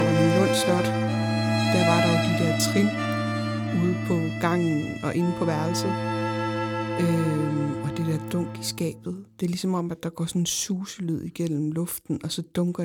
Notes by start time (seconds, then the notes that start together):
Already playing: A2 E4 C5 G5
1.07 D4 E5 G#5
2.31 E5
2.98 D5 F5
3.69 E5
5.20 A2 E4 C5 A5